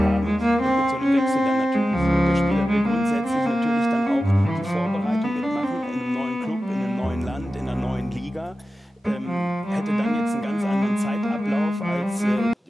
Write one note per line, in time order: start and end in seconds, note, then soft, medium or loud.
0.00 0.19 D#2 medium
0.00 0.23 G3 medium
0.26 0.43 G#3 medium
0.41 0.60 A#3 medium
0.62 0.98 C4 medium
1.01 1.18 C#4 medium
1.17 1.74 C4 medium
1.75 1.93 G#3 medium
1.93 2.45 C#2 medium
1.93 2.49 F3 medium
2.50 2.68 G3 medium
2.69 2.87 G#3 medium
2.87 3.24 A#3 medium
3.26 3.44 C4 medium
3.46 4.05 A#3 medium
4.06 4.25 C#4 medium
4.24 4.44 G2 medium
4.47 4.66 E3 medium
4.66 4.84 F3 medium
4.86 5.04 G3 medium
5.04 5.23 A3 medium
5.24 5.43 B3 medium
5.43 5.62 D4 medium
5.63 5.83 C4 medium
5.83 6.42 B3 medium
6.43 6.63 A3 medium
6.63 7.03 G3 medium
7.03 7.24 E2 medium
7.26 7.45 C#2 soft
7.45 8.26 C2 medium
9.05 9.13 G#3 medium
9.26 9.65 F3 medium
9.66 9.85 G3 medium
9.83 10.04 G#3 medium
10.04 10.44 A#3 medium
10.44 10.63 G#3 medium
10.63 10.83 G3 medium
10.82 11.22 G#3 medium
11.23 11.42 A#3 medium
11.41 11.80 G#3 medium
11.82 12.01 F3 medium
12.02 12.21 G3 medium
12.20 12.39 G#3 medium
12.39 12.53 A#3 medium